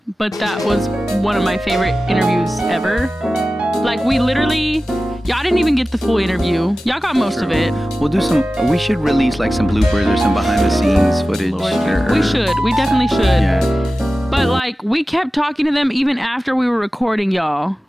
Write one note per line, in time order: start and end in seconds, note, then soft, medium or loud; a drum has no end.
0.32 snare medium
0.45 snare medium
0.57 0.69 C5 medium
0.57 0.71 D#5 medium
0.57 snare medium
0.69 1.80 G#1 medium
0.69 1.27 A#3 medium
0.69 1.27 C4 soft
0.69 1.27 D#4 medium
0.69 1.27 F4 medium
0.69 0.94 G#4 medium
0.69 0.95 C5 medium
0.69 kick soft
0.69 open hi-hat soft
0.93 1.08 A#4 medium
0.93 1.08 C#5 medium
1.08 1.16 C5 medium
1.08 1.13 D#5 medium
1.08 closed hi-hat soft
1.32 1.45 A#3 medium
1.32 1.45 C4 medium
1.32 1.45 D#4 soft
1.32 1.46 G4 medium
1.32 1.46 F5 medium
1.32 open hi-hat soft
1.36 1.47 C#5 medium
1.45 1.72 D#5 medium
1.45 closed hi-hat soft
1.50 1.71 C5 medium
1.70 2.09 F5 loud
1.70 snare medium
1.70 ride medium
1.74 2.07 C#5 medium
1.84 2.56 B1 medium
2.08 2.58 A3 medium
2.08 2.58 C#4 medium
2.08 2.58 D#4 medium
2.08 2.58 G#4 medium
2.08 2.22 D#5 medium
2.08 2.20 F#5 medium
2.21 2.59 D#5 medium
2.21 2.61 G#5 medium
2.21 closed hi-hat soft
2.46 open hi-hat soft
2.59 2.95 D#2 medium
2.59 2.82 A3 medium
2.59 2.82 C#4 soft
2.59 2.82 D#4 soft
2.59 2.83 G#4 medium
2.59 2.82 F#5 medium
2.59 open hi-hat soft
2.64 2.82 D#5 medium
2.83 3.19 D#5 medium
2.87 3.21 B4 medium
2.97 4.07 E2 medium
2.97 kick soft
2.97 open hi-hat soft
3.21 3.71 G#3 medium
3.21 3.71 A#3 medium
3.21 3.71 D#4 soft
3.21 3.71 F#4 medium
3.21 3.35 E5 medium
3.25 3.36 C#5 medium
3.35 3.60 F#5 medium
3.35 closed hi-hat soft
3.39 3.60 D#5 medium
3.59 3.96 E5 medium
3.59 3.95 G#5 medium
3.73 3.96 G#3 soft
3.73 3.96 A#3 soft
3.73 3.96 D#4 soft
3.73 3.96 G#4 medium
3.73 closed hi-hat soft
3.97 4.12 C#5 medium
3.97 4.11 E5 medium
3.97 open hi-hat soft
4.11 5.21 G#1 medium
4.11 4.85 C5 medium
4.11 4.83 F5 medium
4.11 kick soft
4.11 open hi-hat soft
4.36 4.48 F#3 medium
4.36 4.49 A#3 medium
4.36 4.48 C4 medium
4.36 4.49 F4 medium
4.49 closed hi-hat soft
4.74 open hi-hat soft
4.87 5.10 F#3 medium
4.87 5.10 A#3 medium
4.87 5.10 C4 soft
4.87 5.10 F4 medium
4.87 open hi-hat soft
5.25 6.35 C#2 medium
5.25 kick soft
5.25 open hi-hat soft
5.50 5.62 G#3 medium
5.50 5.62 A#3 medium
5.50 5.63 D#4 medium
5.50 5.63 F4 medium
5.62 closed hi-hat soft
5.87 open hi-hat soft
6.01 6.39 G#3 medium
6.01 6.39 A#3 medium
6.01 6.39 D#4 soft
6.01 6.40 G4 medium
6.01 closed hi-hat soft
6.26 open hi-hat soft
6.38 7.49 D#2 medium
6.38 6.61 G3 medium
6.38 6.61 C4 soft
6.38 6.61 C#4 soft
6.38 6.61 F4 medium
6.38 kick soft
6.38 open hi-hat soft
6.77 closed hi-hat soft
7.02 open hi-hat soft
7.15 7.53 G3 medium
7.15 7.51 C4 soft
7.15 7.54 C#4 soft
7.15 7.52 F4 medium
7.15 open hi-hat soft
7.53 8.63 G#1 medium
7.53 8.11 A#3 medium
7.53 8.11 C4 soft
7.53 8.11 D#4 medium
7.53 8.11 F4 medium
7.53 kick soft
7.53 open hi-hat soft
7.91 closed hi-hat soft
8.17 8.28 A#3 medium
8.17 8.29 C4 medium
8.17 8.28 D#4 soft
8.17 8.29 F4 medium
8.17 8.25 A#4 medium
8.17 8.23 C#5 medium
8.29 8.54 D#5 medium
8.29 closed hi-hat soft
8.33 8.54 C5 medium
8.54 8.69 F5 medium
8.54 open hi-hat soft
8.58 8.69 C#5 medium
8.67 9.77 G#1 medium
8.67 9.41 C5 medium
8.67 kick soft
8.67 open hi-hat soft
8.71 9.41 G#4 medium
9.05 9.28 A#3 medium
9.05 9.28 C4 medium
9.05 9.28 D#4 soft
9.05 9.28 F4 medium
9.05 snare soft
9.18 mid tom soft
9.31 mid tom medium
9.43 9.65 A#3 medium
9.43 9.65 C4 medium
9.43 9.65 D#4 medium
9.43 9.65 F4 medium
9.43 floor tom medium
9.56 floor tom medium
9.68 floor tom medium
9.81 10.53 C#2 medium
9.81 10.41 C5 medium
9.81 10.07 D#5 medium
9.81 kick medium
9.81 crash medium
10.05 10.54 A#3 medium
10.05 10.54 C4 medium
10.05 10.54 D#4 medium
10.05 10.55 F4 medium
10.05 10.21 F5 medium
10.19 10.26 G#5 medium
10.19 closed hi-hat medium
10.43 10.71 F5 medium
10.43 open hi-hat soft
10.57 10.92 C#2 medium
10.57 10.79 A#3 medium
10.57 10.79 C4 medium
10.57 10.79 D#4 medium
10.57 10.80 F4 medium
10.57 closed hi-hat medium
10.72 10.84 D#5 medium
10.82 11.30 D5 medium
10.82 open hi-hat soft
10.86 11.39 G#4 medium
10.95 12.05 E2 medium
10.95 11.17 G#3 medium
10.95 11.17 B3 medium
10.95 11.17 D4 medium
10.95 11.18 F#4 medium
10.95 kick soft
10.95 open hi-hat soft
11.34 closed hi-hat medium
11.58 11.94 E5 medium
11.58 open hi-hat soft
11.71 12.07 G#3 medium
11.71 12.08 B3 medium
11.71 12.09 D4 medium
11.71 12.10 G#4 medium
11.71 snare soft
11.71 open hi-hat soft
11.95 kick medium
12.08 13.19 A1 medium
12.08 12.31 G#3 medium
12.08 12.31 B3 medium
12.08 12.31 C#4 medium
12.08 12.31 E4 medium
12.08 kick soft
12.08 open hi-hat soft
12.46 12.73 B5 loud
12.46 closed hi-hat medium
12.71 12.77 A5 medium
12.71 open hi-hat soft
12.84 13.21 G#5 medium
12.84 closed hi-hat medium
13.09 13.22 G3 medium
13.09 13.22 A#3 medium
13.09 13.23 C#4 medium
13.09 13.23 E4 medium
13.09 open hi-hat soft
13.23 14.33 C2 medium
13.23 13.47 E5 medium
13.23 13.49 G5 medium
13.23 kick soft
13.23 open hi-hat soft
13.49 14.21 A#4 medium
13.49 14.20 E5 medium
13.61 13.83 G3 medium
13.61 13.83 A#3 medium
13.61 13.83 C#4 medium
13.61 13.83 E4 medium
13.61 closed hi-hat medium
13.85 open hi-hat soft
13.98 14.37 G3 medium
13.98 14.38 A#3 medium
13.98 14.37 C#4 medium
13.98 14.37 G4 medium
13.98 open hi-hat soft
14.36 14.60 F2 medium
14.36 14.60 G#3 medium
14.36 14.60 C4 medium
14.36 14.60 D#4 medium
14.36 14.60 F4 medium
14.36 kick soft
14.36 open hi-hat soft